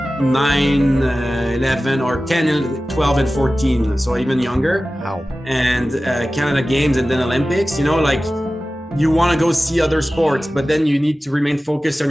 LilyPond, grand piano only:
\new Staff \with { instrumentName = "Grand piano" } { \time 4/4 \key c \mixolydian \tempo 4 = 199 <f f' f''>8 <a a' c''>4 <f f' f''>4 <b b' d''>8 <b b' d''>4 | <e e' e''>8 <g g' bes'>4 <e e' e''>4 <g g' bes'>4 <f f' f''>8 | <f f' f''>8 <a a' c''>4 <f f' f''>4 <a a' c''>8 <a a' c''>4 | <e e' e''>8 <g g' bes'>4 <e e' e''>4 <g g' bes'>4 <f f' f''>8 |
<f f' f''>8 <bes bes' d''>4 <e e' e''>4 <g g' bes'>8 <g g' bes'>4 | <f f' f''>8 <a a' c''>4 <f f' f''>4 <a a' c''>4 <f f' f''>8 | <f f' f''>8 <a a' c''>4 <f f' f''>4 <a a' c''>8 <a a' c''>4 | <f f' f''>8 <a a' c''>4 <f f' f''>4 <a a' c''>4 <e e' e''>8 |
<e e' e''>8 <g g' bes'>4 <e e' e''>4 <g g' bes'>8 <g g' bes'>4 | }